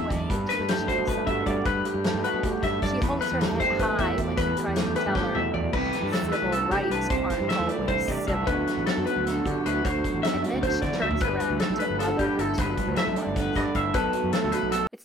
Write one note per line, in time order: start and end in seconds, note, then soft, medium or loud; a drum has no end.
0.00 0.29 E3 medium
0.00 0.69 B3 medium
0.00 0.88 D4 medium
0.00 0.29 G4 medium
0.00 0.11 E5 medium
0.09 0.25 E2 medium
0.09 0.29 F#2 medium
0.09 0.30 D5 medium
0.09 kick medium
0.09 closed hi-hat medium
0.29 1.63 G2 medium
0.29 0.45 G2 medium
0.29 1.65 B4 medium
0.29 kick loud
0.29 closed hi-hat medium
0.49 0.68 B4 medium
0.49 snare soft
0.49 closed hi-hat medium
0.59 0.74 G2 medium
0.68 1.08 A3 medium
0.68 0.88 G4 medium
0.68 snare loud
0.68 closed hi-hat medium
0.78 0.86 G2 medium
0.87 2.07 G3 medium
0.87 1.27 F#4 soft
0.87 1.07 C5 medium
0.87 kick medium
0.87 closed hi-hat medium
0.98 1.12 B2 medium
1.07 2.04 A3 medium
1.07 1.26 B4 medium
1.07 kick medium
1.07 closed hi-hat medium
1.26 1.42 G2 medium
1.26 1.63 D3 medium
1.26 1.68 F#4 medium
1.26 1.46 E5 medium
1.26 kick medium
1.26 closed hi-hat medium
1.46 1.61 G2 medium
1.46 1.66 D5 medium
1.46 kick medium
1.46 closed hi-hat medium
1.65 2.43 G2 medium
1.65 1.80 G2 medium
1.65 3.03 B4 medium
1.65 1.85 B4 loud
1.65 kick loud
1.65 closed hi-hat medium
1.85 2.24 G4 medium
1.85 closed hi-hat medium
1.94 2.09 G2 medium
2.04 3.41 A3 medium
2.04 snare loud
2.04 closed hi-hat medium
2.14 2.21 G2 medium
2.24 3.44 G3 medium
2.24 3.05 F#4 medium
2.24 2.44 B4 medium
2.24 closed hi-hat medium
2.33 2.48 B2 medium
2.43 2.63 A2 medium
2.43 2.63 G4 medium
2.43 kick loud
2.43 closed hi-hat medium
2.63 2.78 G2 medium
2.63 2.82 G2 medium
2.63 2.82 E5 medium
2.63 kick medium
2.63 snare soft
2.63 closed hi-hat medium
2.82 3.02 F#2 medium
2.82 2.97 G2 medium
2.82 3.02 D5 medium
2.82 kick medium
2.82 snare soft
2.82 closed hi-hat medium
3.02 3.16 E2 medium
3.02 4.37 E2 medium
3.02 4.36 B4 medium
3.02 kick loud
3.02 closed hi-hat medium
3.21 3.42 B4 medium
3.21 snare soft
3.21 closed hi-hat medium
3.32 3.46 E2 medium
3.41 3.80 A3 medium
3.41 3.60 G4 medium
3.41 snare loud
3.41 closed hi-hat medium
3.52 3.58 E2 medium
3.59 4.96 E3 medium
3.59 3.99 G4 medium
3.59 3.79 C5 medium
3.59 kick medium
3.59 closed hi-hat medium
3.70 3.85 G2 medium
3.79 4.76 A3 medium
3.79 3.99 B4 medium
3.79 kick medium
3.79 closed hi-hat medium
3.98 4.14 E2 medium
3.98 4.38 B2 medium
3.98 4.80 G4 medium
3.98 4.19 E5 medium
3.98 kick medium
3.98 closed hi-hat medium
4.18 4.33 E2 medium
4.18 4.38 D5 medium
4.18 kick medium
4.18 closed hi-hat medium
4.37 4.53 E2 medium
4.37 5.74 E2 medium
4.37 4.58 B4 medium
4.37 5.72 B4 soft
4.37 kick loud
4.37 closed hi-hat medium
4.57 4.96 G4 medium
4.57 closed hi-hat medium
4.68 4.82 E2 medium
4.76 5.15 A3 medium
4.76 snare medium
4.76 closed hi-hat medium
4.87 4.94 E2 medium
4.96 5.94 E3 medium
4.96 5.34 G4 medium
4.96 5.16 B4 medium
4.96 closed hi-hat medium
5.06 5.21 G2 medium
5.15 6.15 A3 medium
5.15 5.35 G4 medium
5.15 kick medium
5.15 snare soft
5.35 5.50 E2 medium
5.35 5.74 B2 medium
5.35 5.72 G4 soft
5.35 5.54 E5 medium
5.35 mid tom medium
5.54 5.69 E2 medium
5.54 5.73 D5 medium
5.54 floor tom medium
5.73 5.89 C2 medium
5.73 5.94 C3 medium
5.73 6.72 G4 medium
5.73 6.13 B4 medium
5.73 kick loud
5.73 crash medium
5.93 6.34 E3 medium
5.93 snare soft
5.93 closed hi-hat medium
6.02 6.10 G2 medium
6.13 7.51 A3 medium
6.13 6.32 A4 medium
6.13 snare loud
6.13 closed hi-hat medium
6.23 6.30 E2 medium
6.32 7.31 E3 medium
6.32 6.52 B4 medium
6.32 snare soft
6.32 closed hi-hat medium
6.42 6.64 C2 medium
6.52 7.09 G2 medium
6.52 6.72 A4 medium
6.52 closed hi-hat medium
6.71 6.79 C3 medium
6.71 6.91 G4 medium
6.71 7.09 G4 medium
6.71 kick medium
6.71 closed hi-hat medium
6.90 7.05 C2 medium
6.90 7.14 D4 soft
6.90 7.10 B4 medium
6.90 closed hi-hat medium
7.10 7.25 C2 medium
7.10 7.30 C3 medium
7.10 8.07 G4 medium
7.10 7.49 C5 medium
7.10 kick loud
7.10 closed hi-hat medium
7.30 7.70 E3 medium
7.30 kick medium
7.30 snare soft
7.30 closed hi-hat medium
7.40 7.47 G2 medium
7.49 8.49 A3 medium
7.49 7.68 E5 medium
7.49 snare loud
7.49 closed hi-hat medium
7.59 7.67 E2 medium
7.68 8.48 E3 medium
7.68 7.88 D5 medium
7.68 closed hi-hat medium
7.79 8.01 C2 medium
7.88 8.45 G2 medium
7.88 8.08 C5 medium
7.88 kick medium
7.88 closed hi-hat medium
8.08 8.16 C3 medium
8.08 8.45 G4 medium
8.08 8.27 D5 medium
8.08 kick medium
8.08 closed hi-hat medium
8.27 8.43 C2 medium
8.27 8.49 D4 soft
8.27 8.47 E5 medium
8.27 kick medium
8.27 closed hi-hat medium
8.47 8.62 D2 medium
8.47 9.26 D3 medium
8.47 8.68 F#3 medium
8.47 8.88 B3 medium
8.47 9.67 E4 soft
8.47 9.46 F#4 medium
8.47 8.86 B4 medium
8.47 kick loud
8.47 closed hi-hat medium
8.67 9.06 F#3 medium
8.67 snare soft
8.67 closed hi-hat medium
8.77 8.85 A1 loud
8.86 10.25 B3 medium
8.86 9.05 A4 medium
8.86 snare loud
8.86 closed hi-hat medium
8.97 9.04 F#2 loud
9.06 9.82 F#3 medium
9.06 9.25 B4 medium
9.06 closed hi-hat medium
9.16 9.39 D2 medium
9.25 9.83 D3 medium
9.25 9.46 A4 medium
9.25 snare soft
9.25 closed hi-hat medium
9.46 9.53 D3 loud
9.46 9.85 F#4 medium
9.46 9.66 G4 medium
9.46 kick medium
9.46 closed hi-hat medium
9.66 9.80 D2 medium
9.66 9.88 E4 medium
9.66 9.85 B4 medium
9.66 closed hi-hat medium
9.85 10.00 D2 medium
9.85 10.63 D3 medium
9.85 11.22 F#4 medium
9.85 10.24 C5 medium
9.85 kick loud
9.85 closed hi-hat medium
10.04 10.43 F#3 medium
10.04 kick medium
10.04 closed hi-hat medium
10.14 10.22 A1 medium
10.23 11.63 B3 medium
10.23 10.43 E5 medium
10.23 snare loud
10.23 closed hi-hat medium
10.34 10.41 F#2 medium
10.43 10.83 F#3 medium
10.43 10.63 D5 medium
10.43 closed hi-hat medium
10.53 10.76 D2 medium
10.63 10.83 D3 medium
10.63 10.83 C5 medium
10.63 kick medium
10.63 closed hi-hat medium
10.82 10.90 D3 medium
10.82 11.02 E3 medium
10.82 11.01 D5 medium
10.82 kick medium
10.82 snare soft
10.82 closed hi-hat medium
10.93 snare soft
11.02 11.17 D2 medium
11.02 11.22 F#3 medium
11.02 11.21 E5 medium
11.11 floor tom medium
11.20 11.36 G1 medium
11.20 12.56 G2 medium
11.20 11.60 B4 medium
11.20 12.22 B4 medium
11.20 kick loud
11.20 closed hi-hat medium
11.40 11.81 G3 medium
11.40 closed hi-hat medium
11.50 11.58 D2 loud
11.60 12.98 A3 medium
11.60 11.79 A4 medium
11.60 snare loud
11.60 closed hi-hat medium
11.70 11.78 B1 medium
11.79 12.57 G3 medium
11.79 11.99 B4 medium
11.79 closed hi-hat medium
11.90 12.12 G1 medium
11.99 12.57 D3 medium
11.99 12.19 A4 medium
11.99 snare soft
11.99 closed hi-hat medium
12.19 12.27 G2 loud
12.19 12.39 G4 medium
12.19 12.59 B4 medium
12.19 kick medium
12.19 closed hi-hat medium
12.39 12.53 G1 medium
12.39 12.57 E4 medium
12.39 12.59 A4 medium
12.39 closed hi-hat medium
12.58 12.73 G1 medium
12.58 13.92 G2 medium
12.58 12.97 B4 medium
12.58 13.55 B4 medium
12.58 kick loud
12.58 closed hi-hat medium
12.77 13.16 G3 medium
12.77 kick medium
12.77 closed hi-hat medium
12.87 12.95 D2 loud
12.96 14.33 A3 medium
12.96 13.17 E5 medium
12.96 snare loud
12.96 closed hi-hat medium
13.07 13.14 B1 medium
13.16 13.92 G3 medium
13.16 13.37 D5 medium
13.16 closed hi-hat medium
13.26 13.48 G1 medium
13.35 13.92 D3 medium
13.35 13.56 B4 medium
13.35 kick loud
13.35 snare soft
13.35 closed hi-hat medium
13.56 13.63 G2 loud
13.56 13.94 B4 medium
13.56 13.76 D5 medium
13.56 kick medium
13.56 snare soft
13.56 closed hi-hat medium
13.75 13.90 G1 medium
13.75 13.92 E4 medium
13.75 13.95 E5 medium
13.75 kick medium
13.75 closed hi-hat medium
13.94 14.09 B1 medium
13.94 14.71 B2 medium
13.94 14.87 A4 medium
13.94 14.33 B4 loud
13.94 kick loud
13.94 closed hi-hat medium
14.13 14.51 F#3 medium
14.13 closed hi-hat medium
14.23 14.31 F#2 medium
14.33 14.87 A3 medium
14.33 14.52 A4 medium
14.33 snare loud
14.33 closed hi-hat medium
14.44 14.51 D2 medium
14.52 14.87 F#3 medium
14.52 14.71 B4 medium
14.52 closed hi-hat medium
14.63 14.85 B1 medium
14.71 14.87 F#2 medium
14.71 14.87 A4 medium
14.71 snare soft
14.71 closed hi-hat medium